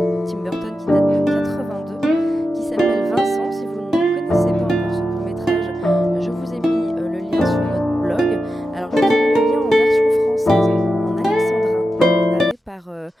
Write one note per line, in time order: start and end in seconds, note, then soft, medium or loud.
0.00 0.84 A2 soft
0.00 0.90 F3 medium
0.00 0.90 E4 medium
0.00 0.54 A4 medium
0.00 0.89 D5 medium
0.52 1.23 E4 medium
0.87 3.88 G2 soft
0.87 3.88 D3 soft
0.87 2.32 A#3 medium
0.87 2.32 G4 medium
0.87 2.33 D5 medium
1.27 2.02 D4 medium
2.03 2.81 E4 medium
2.77 4.22 A#3 medium
2.77 3.17 F4 medium
2.77 4.22 G4 medium
2.77 4.23 D5 medium
3.17 3.93 G4 medium
3.93 4.68 F4 medium
4.29 7.34 D2 soft
4.29 7.35 A2 medium
4.29 5.75 F3 medium
4.29 5.76 D5 medium
4.29 5.76 E5 medium
4.70 5.46 F4 medium
5.47 6.66 F4 medium
5.83 7.30 F3 medium
5.83 7.31 D5 medium
5.83 7.31 E5 medium
6.64 7.31 E4 medium
7.33 7.39 E4 medium
7.37 10.43 A#1 soft
7.37 10.43 F2 soft
7.37 8.85 A#3 medium
7.37 8.86 D4 soft
7.37 8.18 D4 medium
7.37 8.86 C5 medium
8.19 8.97 F4 medium
8.92 10.39 A#3 medium
8.92 10.39 D4 medium
8.92 10.39 C5 medium
8.97 8.99 A4 medium
9.02 9.08 G4 medium
9.10 9.32 A4 medium
9.35 9.71 A#4 medium
9.71 10.49 A4 medium
10.46 12.51 A1 soft
10.46 12.51 A2 soft
10.46 11.92 F3 medium
10.46 11.93 E4 medium
10.46 11.24 G4 medium
10.46 11.93 D5 medium
11.24 12.01 A4 medium
11.99 12.51 F3 medium
11.99 12.51 E4 medium
11.99 12.40 C5 medium
11.99 12.51 D5 medium
12.40 12.51 D5 medium